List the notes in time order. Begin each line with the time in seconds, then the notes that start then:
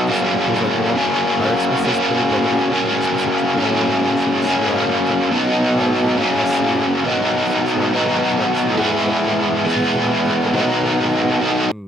0.08 F#2 C#3 F#3 A#3 C#4
0.96 F#2 C#3 F#3 A#3 C#4
1.84 F#2 C#3 F#3 A#3 C#4
2.72 F#2 C#3 F#3 A#3 C#4
3.57 F#2 C#3 F#3 A#3 C#4
4.44 F#2 C#3 F#3 A#3 C#4
5.31 B2 F#3 B3 D#4
6.17 F#2 C#3 F#3 A#3 C#4
7.04 B2 D#3 F#3 B3 D#4
7.93 B2 D#3 F#3 B3 D#4
8.77 E3 G#3 B3 E4
9.65 E3 G#3 B3 E4
10.53 B2 D#3 F#3 B3 D#4
11.40 B2 D#3 F#3 B3 D#4